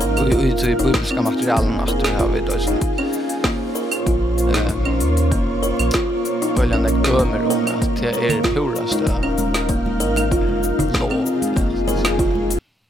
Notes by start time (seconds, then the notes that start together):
Already playing: D#4 A#4 F5
0.01 G#1 A#4, open hi-hat, shaker
0.17 open hi-hat, claves, shaker
0.31 F1 F4 G#4, kick, open hi-hat, shaker
0.63 shaker
0.79 F1 D#4, open hi-hat, shaker
0.94 kick, snare, shaker
1.11 C4, claves
1.26 shaker
1.42 open hi-hat, shaker
1.57 F1 A#3, kick, open hi-hat, shaker
1.88 A#4, open hi-hat, shaker
2.04 snare, open hi-hat, claves, shaker
2.19 F4, kick, open hi-hat, shaker
2.50 open hi-hat, shaker
2.67 D#4, open hi-hat, shaker
2.81 A#3 C5 C#5, kick, open hi-hat, shaker
2.98 C#4, claves
3.13 shaker
3.29 open hi-hat, shaker
3.44 A#3, kick, snare, shaker
3.75 A#4, shaker
3.92 open hi-hat, claves, shaker
4.07 A#1 F4, kick, open hi-hat, shaker
4.38 open hi-hat, shaker
4.54 D#4, snare, open hi-hat, shaker
4.69 kick, open hi-hat, shaker
4.85 C#4, claves
5.00 D#2, open hi-hat, shaker
5.17 open hi-hat, shaker
5.32 F1 A#3 A#4, kick, open hi-hat, shaker
5.63 A#4, open hi-hat, shaker
5.79 A#1, open hi-hat, claves, shaker
5.94 F4, kick, snare, shaker
6.25 open hi-hat, shaker
6.42 D#4, open hi-hat, shaker
6.57 A#1, kick, open hi-hat, swell, shaker
6.73 C#4, claves
6.88 open hi-hat, shaker
7.04 snare, open hi-hat, shaker
7.19 F1 A#3, kick, open hi-hat, shaker
7.50 A#4, open hi-hat, shaker
7.67 open hi-hat, claves, shaker
7.82 A#3 D#4 F5, kick, open hi-hat, shaker
7.99 high conga
8.13 A#4, shaker
8.29 open hi-hat, low conga, claves, shaker
8.44 F4, kick, snare, muted conga, shaker
8.76 shaker
8.91 D#4, open hi-hat, high conga, shaker
9.07 D#1, kick, open hi-hat, shaker
9.23 C#4, claves
9.38 open hi-hat, high conga, shaker
9.54 snare, open hi-hat, shaker
9.69 A#3, kick, open hi-hat, shaker
9.86 high conga
10.00 G#1 A#4, open hi-hat, shaker
10.16 open hi-hat, muted conga, claves, shaker
10.31 F1 F4 G#4, kick, open hi-hat, shaker
10.49 high conga
10.63 shaker
10.79 F1 D#4, open hi-hat, low conga, shaker
10.94 kick, snare, muted conga, shaker
11.10 C4, claves
11.26 shaker
11.42 open hi-hat, high conga, shaker
11.56 F1 A#3, kick, open hi-hat, shaker
11.88 A#4, open hi-hat, muted conga, shaker
12.04 snare, open hi-hat, muted conga, claves, shaker
12.19 F4, kick, open hi-hat, shaker
12.35 high conga
12.51 open hi-hat, shaker